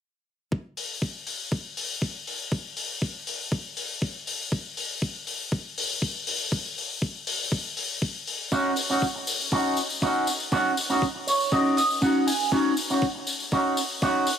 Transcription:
0.52 kick
0.77 open hi-hat
1.02 kick
1.27 open hi-hat
1.52 kick
1.77 open hi-hat
2.02 kick
2.27 open hi-hat
2.52 kick
2.77 open hi-hat
3.02 kick
3.27 open hi-hat
3.52 kick
3.77 open hi-hat
4.02 kick
4.27 open hi-hat
4.52 kick
4.77 open hi-hat
5.02 kick
5.27 open hi-hat
5.52 kick
5.78 open hi-hat
6.02 kick
6.27 open hi-hat
6.52 kick
6.78 open hi-hat
7.02 kick
7.27 open hi-hat
7.52 kick
7.77 open hi-hat
8.02 kick
8.27 open hi-hat
8.52 C#4 D#4 F#4, kick, tambourine
8.76 open hi-hat, tambourine
8.90 C#4 D#4 F#4, tambourine
9.02 kick, tambourine
9.15 muted clean electric guitar stroke
9.27 open hi-hat, tambourine
9.41 tambourine
9.52 C#4 D#4 F#4, kick, tambourine
9.77 open hi-hat, tambourine
9.90 tambourine
10.02 C#4 D#4 F#4, kick, tambourine
10.27 open hi-hat, tambourine
10.40 tambourine
10.52 C#4 D#4 F#4, kick, tambourine
10.77 open hi-hat, tambourine
10.89 C#4 D#4 F#4, tambourine
11.02 kick, tambourine
11.15 muted clean electric guitar stroke
11.27 C#5, open hi-hat, tambourine
11.40 tambourine
11.52 C#4 D#4 F#4 D#5, kick, tambourine
11.77 D#5, open hi-hat, tambourine
11.90 tambourine
12.01 C#4 D#4 F#4 F#5, kick, tambourine
12.27 G#5, open hi-hat, tambourine
12.40 tambourine
12.52 C#4 D#4 F#4, kick, tambourine
12.77 open hi-hat, tambourine
12.90 C#4 D#4 F#4, tambourine
13.02 kick, tambourine
13.15 muted clean electric guitar stroke
13.27 open hi-hat, tambourine
13.40 tambourine
13.51 C#4 D#4 F#4, kick, tambourine
13.77 open hi-hat, tambourine
13.90 tambourine
14.02 C#4 D#4 F#4, kick, tambourine
14.27 open hi-hat, tambourine

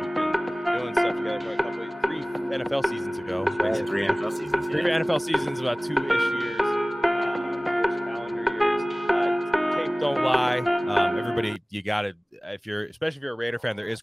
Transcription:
Already playing: D#3 G#3 C4 F4
0.03 shaker
0.15 D#1 D#4, kick, shaker
0.33 D#3 G#3 C4 F4, cross-stick, shaker
0.47 kick, shaker
0.65 F1 F4, shaker
0.79 D#3 G#3 C4 F4, shaker
0.97 G#1 F4, cross-stick, shaker
1.10 C#2 C#3 G#3 C4 F4, kick, shaker
1.29 shaker
1.40 open hi-hat, shaker
1.58 C#3 G#3 C4 F4, kick, cross-stick, shaker
1.73 shaker
1.91 shaker
2.03 C2 C#3 G#3 C4 F4, cross-stick, shaker
2.22 shaker
2.35 C#2 C#3 G#3 C4 F4, kick, shaker
2.53 shaker
2.65 kick, shaker
2.83 C#3 G#3 C4 F4, cross-stick, shaker
2.97 shaker
3.15 C2, shaker
3.28 C#3 G#3 C4 F4, shaker
3.47 C2, cross-stick, shaker
3.60 F1 D#3 G#3 C4 F4, cross-stick, shaker
3.79 shaker
3.90 shaker
4.08 D#3 G#3 C4 F4, cross-stick, shaker
4.23 shaker
4.41 shaker
4.53 G#1 D#3 G#3 C4 F4, cross-stick, shaker
4.72 shaker
4.85 D#1 D#3 G#3 C4 F4, kick, shaker
5.03 shaker
5.15 F1, kick, shaker
5.33 F1 D#3 G#3 C4 F4, cross-stick, shaker
5.47 G#1, kick, shaker
5.65 shaker
5.78 G#1 D#3 G#3 C4 F4, shaker
5.97 cross-stick, shaker
6.09 C#2 C#3 G#3 C4 F4 A#4, kick, shaker
6.29 shaker
6.40 open hi-hat, shaker
6.59 C#3 G#3 C4 F4 G#4, kick, cross-stick, shaker
6.73 shaker
6.91 shaker
7.03 C2 C#3 G#3 C4 F4, cross-stick, shaker
7.22 shaker
7.35 C#2 C#3 G#3 C4 F4, kick, shaker
7.53 shaker
7.65 F4, kick, shaker
7.83 C#3 G#3 C4 F4, cross-stick, shaker
7.97 shaker
8.15 C2, shaker
8.28 C#3 G#3 C4 F4, shaker
8.47 C2, cross-stick, shaker
8.59 D#3 G#3 C4 F4 G#4, shaker
8.79 shaker
8.90 open hi-hat, shaker
9.08 D#3 G#3 C4 F4, cross-stick, shaker
9.22 shaker
9.41 shaker
9.53 D#3 G#3 C4 D#4 F4, cross-stick, shaker
9.72 shaker
9.84 D#3 G#3 C4 F4, shaker
10.03 shaker
10.15 D#4, kick, shaker
10.33 D#3 G#3 C4 F4, cross-stick, shaker
10.47 kick, shaker
10.65 F4, shaker
10.78 D#3 G#3 C4 F4, shaker
10.97 F4, cross-stick, shaker
11.10 C#3 G#3 C4 F4

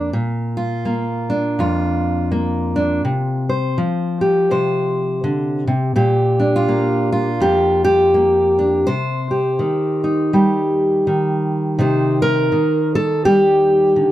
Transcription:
Already playing: F2 D5
0.13 A#2
0.57 F4
0.85 A#3
1.30 D4
1.59 F2 F4
2.32 A#3
2.76 D4
3.05 C3
3.49 C5
3.78 F3
4.21 G4
4.51 C3 C5
5.24 D3
5.67 C3
5.96 A#2 G4
6.40 D4
6.56 F4
6.69 A#3
7.12 F4
7.40 F2 G4
7.84 G4
8.14 A#3
8.59 D4
8.87 C3 C5
9.31 G4
9.59 D#3
10.04 D#4
10.33 G3 G4
11.07 D#3
11.79 C3 D#4 G4 C5
12.22 A#4
12.52 D#3
12.95 A4
13.25 G3 G4
13.96 D3

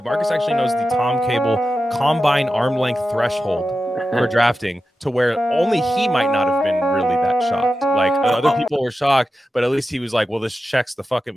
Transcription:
0.09 G#3
0.50 A#3
0.91 B3
1.34 C#4
1.56 B3
1.77 A#3
2.20 G#3
2.66 G#3
3.58 F#3
5.36 A#3
5.78 B3
6.20 C#4
6.61 D#4
6.81 C#4
7.02 B3
7.41 A#3
7.63 B3
7.82 C#4
8.23 B3
8.45 A#3

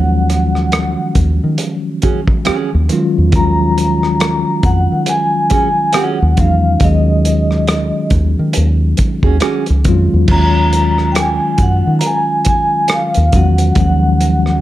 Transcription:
Already playing: D#2 D#3 F3 F#3 G#3 C#4 F#4 F#5
0.30 cross-stick, closed hi-hat
0.55 cross-stick
0.72 cross-stick, closed hi-hat
1.15 D#2, kick, closed hi-hat
1.44 D#3
1.58 closed hi-hat
2.02 C#4 F#4 G#4, kick, closed hi-hat
2.27 kick
2.45 C#4 F#4 G#4, muted fingered electric bass stroke, cross-stick, closed hi-hat
2.74 D#2
2.89 D#3 F#3 G#3 C#4 F4, closed hi-hat
3.18 E2
3.32 D#2 D#3 F3 G#3 C#4 A#5, kick, closed hi-hat
3.37 F#3 F4
3.78 closed hi-hat
4.03 cross-stick
4.20 cross-stick, closed hi-hat
4.63 F2 F#5, kick, closed hi-hat
4.92 D#3
5.06 G#5, closed hi-hat
5.50 C#4 F#4 G#4 G#5, kick, closed hi-hat
5.93 C#4 F#4 G#4 F#5, cross-stick, closed hi-hat
6.22 D#2
6.37 E2 D#3 F#3 G#3 C#4 D#4 F5, kick, closed hi-hat
6.80 D#2 D#3 F#3 G#3 C#4 D#5, kick, closed hi-hat
6.84 G#4
7.25 closed hi-hat
7.51 cross-stick
7.67 cross-stick, closed hi-hat
8.10 D#2, kick, closed hi-hat
8.39 D#3
8.53 D#2, closed hi-hat
8.97 muted fingered electric bass stroke, kick, closed hi-hat
9.23 D#2 C#4 F#4 G#4, kick
9.40 C#4 F#4 G#4, cross-stick, closed hi-hat
9.66 C#2, closed hi-hat
9.84 F2 D#3 F#3 G#3 C#4 F4, kick, closed hi-hat
10.13 E2
10.28 D#2 D#3 F3 G#3 C#4 A#5, kick, crash
10.32 F#3 F4
10.73 closed hi-hat
10.98 cross-stick
11.12 G5, closed hi-hat
11.16 G#5, cross-stick
11.58 F#2, kick, closed hi-hat
11.63 F#5
11.87 D#3
11.99 A#5, closed hi-hat
12.06 G#5
12.45 kick, closed hi-hat
12.50 G#5
12.88 cross-stick, closed hi-hat
12.94 F5
13.14 D#2, closed hi-hat
13.32 E2 D#3 F#3 G#3 C#4 F#4, kick, closed hi-hat
13.36 F#5
13.58 closed hi-hat
13.75 D#2 D#3 F#3 G#3 C#4, kick, closed hi-hat
13.79 F3 F#5
14.21 closed hi-hat
14.46 cross-stick

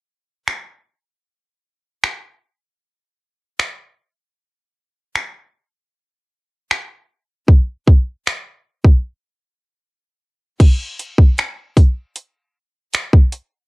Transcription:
0.48 finger snap
2.04 finger snap
3.59 finger snap
5.15 finger snap
6.71 finger snap
7.48 kick
7.88 kick
8.27 finger snap
8.85 kick
10.60 kick, closed hi-hat, crash
10.99 closed hi-hat
11.18 kick
11.38 finger snap, closed hi-hat
11.77 kick, closed hi-hat
12.16 closed hi-hat
12.93 finger snap, closed hi-hat
13.13 kick
13.32 closed hi-hat

